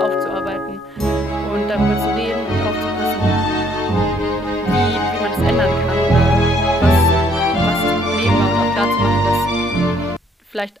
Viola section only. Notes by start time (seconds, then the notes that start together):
1.01 G#3 E4
1.26 G#3 E4
1.51 G#3 E4
1.75 G#3 E4
1.99 G#3 E4
2.24 G#3 E4
2.49 A3 D#4
2.73 A3 D#4
2.97 A3 D#4
3.21 A3 D#4
3.45 A3 D#4
3.71 A3 D#4
3.94 G#3 D#4
4.18 G#3 D#4
4.44 G#3 D#4
4.67 G#3 D#4
4.91 G#3 D#4
5.17 G#3 D#4
5.40 G#3 E4
5.64 G#3 E4
5.88 G#3 E4
6.12 G#3 E4
6.35 G#3 E4
6.60 G#3 E4
6.83 E3 E4
7.08 E3 E4
7.32 E3 E4
7.57 A3 D4
7.80 A3 D4
8.05 A3 D4
8.28 A#3 D4
8.52 A#3 D4
8.76 A#3 D4
9.00 A#3 D4
9.24 A#3 D4
9.49 A#3 D4
9.74 A3 D4
10.00 A3 D4